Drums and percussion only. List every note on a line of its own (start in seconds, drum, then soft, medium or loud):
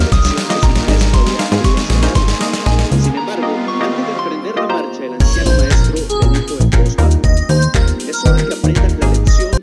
0.00 closed hi-hat medium
0.00 shaker medium
0.12 kick loud
0.12 snare loud
0.12 closed hi-hat medium
0.12 shaker medium
0.25 snare loud
0.25 closed hi-hat medium
0.25 shaker medium
0.38 snare loud
0.38 open hi-hat medium
0.38 shaker medium
0.50 snare loud
0.50 closed hi-hat medium
0.50 shaker medium
0.63 kick loud
0.63 snare loud
0.63 closed hi-hat medium
0.63 shaker medium
0.76 snare loud
0.76 closed hi-hat medium
0.76 shaker soft
0.88 snare loud
0.88 open hi-hat medium
0.88 shaker medium
1.01 snare loud
1.01 closed hi-hat medium
1.01 shaker medium
1.14 kick loud
1.14 snare loud
1.14 closed hi-hat medium
1.14 shaker medium
1.27 snare loud
1.27 closed hi-hat medium
1.27 shaker medium
1.39 snare loud
1.39 open hi-hat medium
1.39 shaker medium
1.52 snare loud
1.52 closed hi-hat soft
1.52 shaker medium
1.64 kick loud
1.64 snare loud
1.64 closed hi-hat medium
1.64 shaker medium
1.77 snare loud
1.77 closed hi-hat medium
1.77 shaker medium
1.90 snare loud
1.90 open hi-hat medium
1.90 shaker medium
2.03 snare loud
2.03 closed hi-hat medium
2.03 shaker medium
2.15 kick loud
2.15 snare loud
2.15 closed hi-hat medium
2.15 shaker medium
2.28 snare loud
2.28 closed hi-hat medium
2.28 shaker medium
2.41 snare loud
2.41 open hi-hat medium
2.41 shaker medium
2.53 snare loud
2.53 closed hi-hat medium
2.53 shaker medium
2.66 snare loud
2.66 closed hi-hat medium
2.66 shaker medium
2.79 snare loud
2.79 closed hi-hat medium
2.79 shaker medium
2.92 open hi-hat medium
2.92 shaker soft
3.04 closed hi-hat medium
3.04 shaker medium
5.20 kick loud
5.20 closed hi-hat medium
5.20 crash loud
5.20 shaker medium
5.33 closed hi-hat medium
5.33 shaker medium
5.46 open hi-hat medium
5.46 shaker medium
5.59 closed hi-hat medium
5.59 shaker medium
5.71 kick loud
5.71 clap loud
5.71 closed hi-hat medium
5.71 shaker medium
5.84 closed hi-hat medium
5.84 shaker medium
5.96 open hi-hat medium
5.96 shaker medium
6.10 closed hi-hat medium
6.10 shaker medium
6.22 kick loud
6.22 closed hi-hat medium
6.22 shaker medium
6.35 clap medium
6.35 closed hi-hat medium
6.35 shaker medium
6.48 open hi-hat medium
6.48 shaker medium
6.61 closed hi-hat medium
6.61 shaker medium
6.73 kick loud
6.73 clap loud
6.73 closed hi-hat medium
6.73 shaker medium
6.86 closed hi-hat medium
6.86 shaker medium
6.99 open hi-hat medium
6.99 shaker medium
7.11 closed hi-hat medium
7.11 shaker medium
7.24 kick loud
7.24 closed hi-hat medium
7.24 shaker medium
7.37 closed hi-hat medium
7.37 shaker medium
7.49 open hi-hat medium
7.49 shaker medium
7.62 closed hi-hat medium
7.62 shaker medium
7.75 kick loud
7.75 clap loud
7.75 closed hi-hat medium
7.75 shaker medium
7.88 closed hi-hat medium
7.88 shaker medium
8.00 open hi-hat medium
8.00 shaker medium
8.13 closed hi-hat medium
8.13 shaker medium
8.26 kick loud
8.26 closed hi-hat medium
8.26 shaker medium
8.38 clap medium
8.38 closed hi-hat medium
8.38 shaker medium
8.51 open hi-hat medium
8.51 shaker medium
8.64 closed hi-hat medium
8.64 shaker medium
8.76 kick loud
8.76 clap loud
8.76 closed hi-hat medium
8.76 shaker medium
8.89 closed hi-hat medium
8.89 shaker medium
9.02 open hi-hat medium
9.02 shaker medium
9.14 closed hi-hat medium
9.14 shaker medium
9.27 kick loud
9.27 closed hi-hat medium
9.27 shaker medium
9.40 closed hi-hat medium
9.40 shaker medium
9.53 open hi-hat medium
9.53 shaker medium